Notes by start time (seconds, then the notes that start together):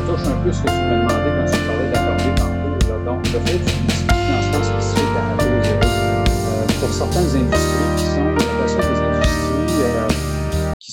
Already playing: F1 D3 F3 A3 C4 D4 F4 C5 D5
0.23 G1, closed hi-hat
0.66 F1 A3 C4 F4 F5, closed hi-hat
1.09 D4 D5, closed hi-hat
1.52 D4 D5, snare, closed hi-hat
1.94 F1 F4 F5, closed hi-hat
2.18 snare
2.37 kick, closed hi-hat
2.81 kick, closed hi-hat
3.24 F1, snare
3.45 snare
3.67 F1, snare
3.89 snare
4.09 G1 A#2 F3 G3 D4 F4 G4 F5, kick, crash
4.53 A#3 F4 A4, hi-hat pedal, open hi-hat
4.96 A#3 A#4, snare, hi-hat pedal, open hi-hat
5.39 G1 D4 D5, hi-hat pedal, open hi-hat
5.63 snare
5.81 A3 A#3 F4 F5, kick, hi-hat pedal, open hi-hat
6.26 kick, hi-hat pedal, open hi-hat
6.68 F1, snare, hi-hat pedal, open hi-hat
7.12 D2, hi-hat pedal, open hi-hat
7.52 D#2 G3 A#3 D#4 F4 D5 D#5, hi-hat pedal, open hi-hat
7.97 hi-hat pedal, open hi-hat
8.36 A#4, hi-hat pedal, open hi-hat
8.40 A#3, snare
8.79 D#2 D4 D5, hi-hat pedal, open hi-hat
9.21 D#5, kick, hi-hat pedal, open hi-hat
9.26 D#4
9.68 hi-hat pedal, open hi-hat
10.09 D2, snare, hi-hat pedal, open hi-hat
10.52 D#2, hi-hat pedal, open hi-hat